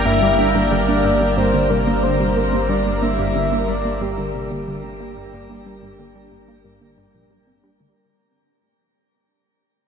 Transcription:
Already playing: G1 G3 A#3 D4 A#4 D5
0.05 G2 A#3 E5
0.22 G2 G3
0.38 A#3 D4
0.55 G2 A#3
0.71 D3 G3 D5
0.88 A#3 D4
1.04 G2 A#3
1.21 G3 A#3
1.37 G2 A#3 C5
1.54 D3 A#3
1.70 C3 G3 A#4
1.87 D3 A#3
2.03 D3 A#3 C5
2.20 C3 G3
2.36 A#3
2.53 G2 A#3
2.69 G2 G3 D5
2.86 G2 A#3
3.02 A#3 D4 E5
3.19 G2 G3
3.35 D3 A#3
3.52 A#3 D4
3.68 G2 G3 D5
3.85 A#3
4.01 G2 A#3 G4
4.18 D3 G3
4.35 C3 A#3
4.51 D3 A#3
4.67 D3 G3
4.84 C3 A#3
5.00 A#3
5.17 G2 G3
5.33 G2 A#3
5.50 G2 A#3
5.66 G3 D4
5.82 G2 A#3
5.99 D3 A#3
6.15 G3 D4
6.32 G2 A#3
6.48 A#3
6.65 G2 G3
6.81 D3 A#3
6.98 G2 G3
7.14 A#2 F3
7.31 G2 G3
7.47 G2 C4
7.64 G3 D4
7.80 D3 A3

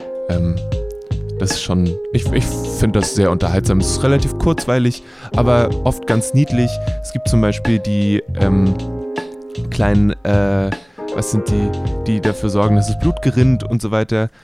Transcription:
Already playing: G#3 C4 D#4 F4 C5 G5
0.32 G#1, closed hi-hat
0.57 closed hi-hat
0.72 G#4, kick, closed hi-hat
1.11 G#1, kick, closed hi-hat
1.37 A#4
1.50 cross-stick, closed hi-hat
1.86 G#4, closed hi-hat
2.13 F1
2.24 A#1 G#3 C4, kick, closed hi-hat
2.29 C#4 D#4
2.51 closed hi-hat
2.64 A#4, closed hi-hat
3.01 G4, cross-stick, closed hi-hat
3.40 A#1 F4, closed hi-hat
3.66 kick, closed hi-hat
3.78 F1 G#3 C4, kick, closed hi-hat
3.82 D#4 G4
4.19 G#1, kick, closed hi-hat
4.58 cross-stick, closed hi-hat
4.94 closed hi-hat
5.31 F1 G#3 C4, kick, closed hi-hat
5.36 D#4 F4 G#4
5.45 G5
5.59 closed hi-hat
5.70 A#4, kick, closed hi-hat
6.08 C5, cross-stick, closed hi-hat, tambourine
6.44 F5, closed hi-hat
6.49 G#1 D#5
6.72 closed hi-hat
6.87 D#5, kick, closed hi-hat
7.26 G#1, kick, closed hi-hat
7.51 C5
7.65 cross-stick, closed hi-hat, tambourine
8.01 A#4, closed hi-hat
8.28 F1
8.39 A#1 C4 C#4, kick, closed hi-hat
8.43 D#4 G4 G#4
8.52 G#4
8.66 closed hi-hat
8.79 closed hi-hat
9.16 cross-stick, closed hi-hat, tambourine
9.55 A#1, closed hi-hat
9.80 kick, closed hi-hat
9.95 kick, closed hi-hat
10.33 G#1, kick, closed hi-hat
10.72 cross-stick, closed hi-hat, tambourine
10.98 D#4 G#4
11.08 G4 C5, closed hi-hat
11.36 F4 A#4
11.46 F1 G#3 C4, kick, closed hi-hat
11.51 D#4 F#4 G#4
11.60 G5
11.73 closed hi-hat
11.85 kick, closed hi-hat
11.90 A#4
12.23 C5, cross-stick, closed hi-hat, tambourine
12.62 G#1 F5, closed hi-hat
12.88 closed hi-hat
13.02 D#5, kick, closed hi-hat
13.41 G#1 D#5, kick, closed hi-hat

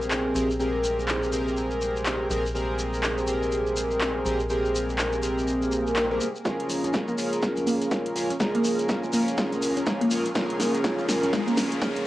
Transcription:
Already playing: A#1 C4 G4 G#4 A#4
0.01 shekere
0.11 clap, shekere
0.35 A#1 C4 G4 G#4 A#4, shekere
0.51 shekere
0.59 C4 G4 G#4 A#4, shekere
0.84 shekere
0.99 shekere
1.08 clap, shekere
1.23 shekere
1.32 C4 G4 G#4 A#4, shekere
1.48 shekere
1.57 shekere
1.71 shekere
1.81 shekere
1.96 shekere
2.05 clap, shekere
2.30 A#1 C4 G4 G#4 A#4, shekere
2.46 shekere
2.54 C4 G4 G#4 A#4, shekere
2.79 shekere
2.94 shekere
3.03 clap, shekere
3.18 shekere
3.27 C4 G4 G#4 A#4, shekere
3.43 shekere
3.52 shekere
3.67 shekere
3.77 shekere
3.91 shekere
4.01 clap, shekere
4.25 A#1 C4 G4 G#4 A#4, shekere
4.40 shekere
4.49 C4 G4 G#4 A#4, shekere
4.65 shekere
4.75 shekere
4.89 shekere
4.98 clap, shekere
5.12 shekere
5.23 C4 G4 G#4 A#4, shekere
5.38 shekere
5.47 swell, shekere
5.62 shekere
5.72 shekere
5.87 shekere
5.96 clap, shekere
6.11 C4 G4 G#4 A#4
6.21 shekere
6.35 shekere
6.45 C#4 F4 G#4 A#4, kick, snare, riser, shekere
6.60 closed hi-hat
6.69 A#1, open hi-hat, shekere
6.84 C#4, closed hi-hat, shekere
6.93 G#3, kick, snare, shekere
7.08 A#1 A#3, shekere
7.18 C#4 F4 G#4 A#4, open hi-hat, shekere
7.33 closed hi-hat, shekere
7.42 kick, snare, shekere
7.56 A#1, closed hi-hat, shekere
7.67 A#3, open hi-hat, shekere
7.82 closed hi-hat, shekere
7.91 A#1 F4, kick, snare, shekere
8.06 closed hi-hat
8.16 C#4 F4 G#4 A#4, open hi-hat, shekere
8.30 A#1 C#4, closed hi-hat, shekere
8.40 G#3 C#4 F4 G#4 A#4, kick, snare, shekere
8.55 A#3, closed hi-hat
8.64 A#1, open hi-hat, shekere
8.79 closed hi-hat, shekere
8.89 kick, snare, shekere
9.03 A#1, shekere
9.13 A#3 C#4 F4 G#4 A#4, open hi-hat, shekere
9.28 closed hi-hat, shekere
9.37 F4, kick, snare, shekere
9.52 A#1, closed hi-hat, shekere
9.62 open hi-hat, shekere
9.77 C#4, closed hi-hat, shekere
9.86 A#1 G#3, kick, snare, shekere
10.01 A#3, closed hi-hat
10.11 C#4 F4 G#4 A#4, open hi-hat, shekere
10.25 A#1, closed hi-hat, shekere
10.35 C#4 F4 G#4 A#4, kick, snare, shekere
10.50 closed hi-hat
10.60 A#1 A#3, snare, open hi-hat, shekere
10.75 closed hi-hat, shekere
10.84 F4, kick, snare, shekere
10.98 A#1, shekere
11.08 C#4 F4 G#4 A#4, snare, open hi-hat, shekere
11.23 C#4, closed hi-hat, shekere
11.33 G#3, kick, snare, shekere
11.48 A#1 A#3, closed hi-hat, shekere
11.57 snare, open hi-hat, shekere
11.72 closed hi-hat, shekere
11.82 A#1, kick, snare, shekere
11.96 closed hi-hat

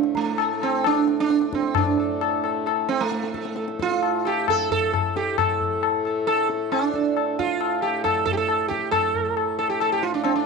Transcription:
Already playing: A2 A3
0.03 tabla te
0.15 A3, tabla ke
0.27 tabla te
0.38 tabla na
0.62 C4, tabla na
0.84 D4, tabla na
1.08 tabla te
1.20 D4
1.30 tabla te
1.42 tabla te
1.53 C4, tabla ke
1.64 tabla te
1.75 D4, tabla na, tabla ge
1.98 A4, tabla ge
2.21 A4, tabla na
2.44 A4, tabla na
2.66 A4, tabla na
2.89 C4, tabla te
3.01 A3
3.12 tabla te
3.24 tabla te
3.34 A4, tabla ke
3.45 tabla te
3.56 A4, tabla te
3.68 tabla te
3.79 F4 A4, tabla ke
3.91 tabla te
4.03 tabla na
4.25 G4 A4, tabla na
4.48 A4, tabla na, tabla ge
4.71 A4, tabla ge
4.93 A4, tabla na, tabla ge
5.16 G4 A4, tabla te
5.38 A2 A3 A4, tabla na, tabla ge
5.61 tabla ge
5.83 tabla na
6.05 A4, tabla na
6.27 A4, tabla na
6.49 A4, tabla te
6.72 D4, tabla na
6.94 A4, tabla ke
7.17 A4, tabla na
7.39 F4, tabla ke
7.61 tabla na
7.82 G4, tabla na
8.04 A4, tabla na, tabla ge
8.26 A4, tabla ge
8.33 G4
8.37 A4
8.49 tabla na
8.68 G4, tabla ke
8.91 A4, tabla na, tabla ge
9.15 tabla ge
9.37 tabla na
9.59 A4, tabla na
9.70 G4
9.80 A4, tabla na
9.92 G4
10.02 F4, tabla te
10.14 D4
10.24 C4, tabla na
10.36 D4

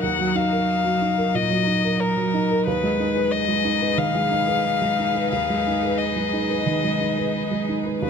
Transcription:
Already playing: D#4 F#4 A#4
0.03 D#2 F#5
0.19 F#3
0.35 D#4 F5
0.52 A#4
0.84 F#3
1.01 D#4
1.17 A#4
1.34 A#2 D#5
1.50 F#3
1.67 D#4
1.84 A#4
2.00 A#4
2.17 F#3
2.34 D#4
2.50 A#4
2.65 D#2 D#4 G#4 B4
2.83 G#3
3.00 D#4
3.15 B4
3.31 D#5
3.48 G#3
3.64 D#4
3.81 B4
3.98 D#3 F5
4.15 G#3
4.31 D#4
4.47 B4
4.82 G#3
4.99 D#4
5.15 B4
5.31 D#2 F5
5.50 G#3
5.67 D#4
5.83 B4
5.98 D#5
6.16 G#3
6.33 D#4
6.49 B4
6.66 D#3
6.84 G#3
7.00 D#4
7.18 B4
7.51 G#3
7.69 D#4
7.85 B4
8.02 D#2 B3 C#4 F#4 B4

